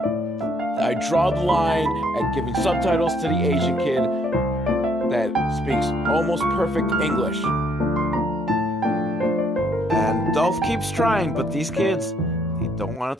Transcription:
<<
  \new Staff \with { instrumentName = "Grand piano" } { \time 3/4 \key f \lydian \tempo 4 = 169 d''4 e''8 f''8 e''8 f''8 | e''8 d''8 b''8 a''8 b''8 c'''8 | a''4 g''8 f''8 e''8 g''8 | f''8. e''16 f''8 c''8 e''8. d''16 |
c''4 d''8 e''8 c''8 r8 | \key d \minor g''4 f''4 f'''4 | cis'''4. f'''8 e'''4 | d'''4. c'''8 bes''4 |
a''4 g''4 c''8 d''8 | c''8 bes'8 a''8 g''8 a''8 bes''8 | g''4 e''4 d''4 | cis''2. | }
  \new Staff \with { instrumentName = "Grand piano" } { \time 3/4 \key f \lydian a,4 <a d'>4 <a d'>4 | d,4 <gis b e'>4 <gis b e'>4 | c,4 <a c' e'>4 <a c' e'>4 | f,4 <a c' f'>4 <a c' f'>4 |
c,4 <a c' f'>4 <a c' f'>4 | \key d \minor d,4 <a d' f'>4 <a d' f'>4 | cis,4 <g a e'>4 <g a e'>4 | d,4 <f a d'>4 <f a d'>4 |
a,4 <f a d'>4 <f a d'>4 | g,,4 <e bes e'>4 <e bes e'>4 | g,,4 <e bes e'>4 <e bes e'>4 | <a, a e'>4 e,4 a,,4 | }
>>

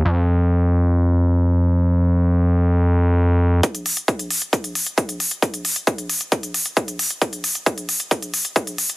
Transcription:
<<
  \new Staff \with { instrumentName = "Analog synth bass" } { \clef bass \time 4/4 \key ees \lydian \tempo 4 = 134 f,1~ | f,1 | r1 | r1 |
r1 | }
  \new DrumStaff \with { instrumentName = "Drums" } \drummode { \time 4/4 r4 r4 r4 r4 | r4 r4 r4 r4 | <hh bd>16 hh16 hho16 hh16 <hh bd>16 hh16 hho16 hh16 <hh bd>16 hh16 hho16 hh16 <hh bd>16 hh16 hho16 hh16 | <hh bd>16 hh16 hho16 hh16 <hh bd>16 hh16 hho16 hh16 <hh bd>16 hh16 hho16 hh16 <hh bd>16 hh16 hho16 hh16 |
<hh bd>16 hh16 hho16 hh16 <hh bd>16 hh16 hho16 hh16 <hh bd>16 hh16 hho16 hh16 <hh bd>16 hh16 hho16 hh16 | }
>>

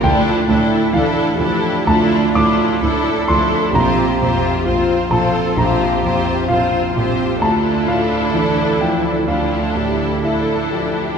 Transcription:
<<
  \new Staff \with { instrumentName = "Violin section" } { \time 4/4 \key d \minor \tempo 4 = 65 a'8 a'8 a'8 a'8 a'8 a'8 a'8 a'8 | c''8 c''8 c''8 c''8 c''8 c''8 c''8 c''8 | a'2 a'4 a'4 | }
  \new Staff \with { instrumentName = "Cello section" } { \time 4/4 \key d \minor f'8 e'8 a'8 g'8 f'4 a'4 | g'4 f'8 a'8 g'4 f'8 g'8 | f'4 a'8 e'8 f'8 g'8 a'8 g'8 | }
  \new Staff \with { instrumentName = "Violin section" } { \time 4/4 \key d \minor e'8 e'8 e'8 e'8 e'8 e'8 e'8 e'8 | f'8 f'8 f'8 f'8 f'8 f'8 f'8 f'8 | e'2 e'4 e'4 | }
  \new Staff \with { instrumentName = "Viola section" } { \time 4/4 \key d \minor d'8 d'8 d'8 d'8 d'8 d'8 d'8 d'8 | c'8 c'8 c'8 c'8 c'8 c'8 c'8 c'8 | d'2 d'4 d'4 | }
  \new Staff \with { instrumentName = "Grand piano" } { \time 4/4 \key d \minor g''4 f''4 a''8 d'''4 c'''8 | bes''4. a''8 bes''4 f''4 | a''8 f''4 g''8 f''4 e''4 | }
  \new Staff \with { instrumentName = "Grand piano" } { \clef bass \time 4/4 \key d \minor d,8 a,8 e8 f8 d,8 a,8 e'8 f8 | bes,,8 f,8 f'8 f8 bes,,8 f,8 f'8 f8 | d,8 a,8 e8 f8 d,8 a,8 e'8 f8 | }
  \new Staff \with { instrumentName = "Double bass section" } { \clef bass \time 4/4 \key d \minor d,8 d,8 d,8 d,8 d,8 d,8 d,8 d,8 | bes,,8 bes,,8 bes,,8 bes,,8 bes,,8 bes,,8 bes,,8 bes,,8 | d,1 | }
>>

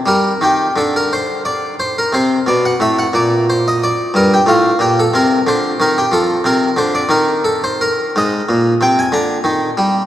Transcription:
<<
  \new Staff \with { instrumentName = "Harpsichord" } { \time 6/8 \key g \minor \tempo 4. = 60 bes'8 g'8 a'16 bes'16 c''8 d''8 c''16 bes'16 | c''8 d''16 fis''16 e''16 fis''16 d''8 c''16 ees''16 d''8 | bes'16 g'16 f'8 g'16 a'16 bes'8 c''8 bes'16 g'16 | a'8 bes'8 c''16 d''16 bes'8 a'16 c''16 bes'8 |
\key aes \lydian ees''4 g''16 aes''16 bes''4. | }
  \new Staff \with { instrumentName = "Harpsichord" } { \clef bass \time 6/8 \key g \minor g8 ees8 d2 | c8 b,8 a,8 bes,4. | g,8 a,8 bes,8 c8 d8 ees8 | f8 c8 d8 ees4. |
\key aes \lydian aes,8 bes,8 c8 d8 ees8 g8 | }
>>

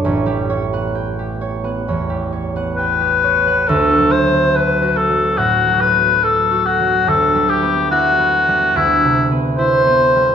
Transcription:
<<
  \new Staff \with { instrumentName = "Cor anglais" } { \time 4/4 \key d \major \tempo 4 = 71 r2. b'4 | a'8 c''8 b'8 a'8 fis'8 b'8 a'8 fis'8 | a'8 g'8 fis'4 e'8 r8 c''4 | }
  \new Staff \with { instrumentName = "Harp" } { \time 4/4 \key d \major <a' cis'' a''>16 g'16 cis''16 fis''16 g''16 g'16 cis''16 fis''16 cis''16 g'16 cis''16 fis''16 g''16 g'16 cis''16 fis''16~ | fis''1 | r1 | }
  \new Staff \with { instrumentName = "Harp" } { \time 4/4 \key d \major <a,, a>16 g8 b4 b16 e,16 g8 b4 b16 | \tuplet 3/2 { d,8 fis8 b8 a'8 fis'8 fis8 a,8 fis8 b8 a'8 fis'8 fis8 } | \tuplet 3/2 { d,8 g8 b8 e'8 b8 g8 d,8 c8 b8 e'8 b8 g8 } | }
>>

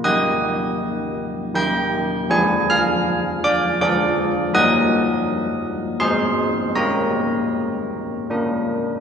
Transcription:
\new Staff \with { instrumentName = "Church bells" } { \time 3/4 \key ees \major \tempo 4 = 80 << { <ees'' ees'''>2 <g'' g'''>4 | aes''8 <f'' f'''>4 <d'' d'''>8 <d'' d'''>4 | <ees'' ees'''>2 <c'' c'''>4 | <bes' bes''>2 r4 | } \\ { <ees bes g'>2 <ees bes g'>4 | <f d' aes'>2 <f d' aes'>4 | <g ees' bes'>2 <aes ees' aes'>4 | <bes ees' g'>2 <bes d' bes'>4 | } >> }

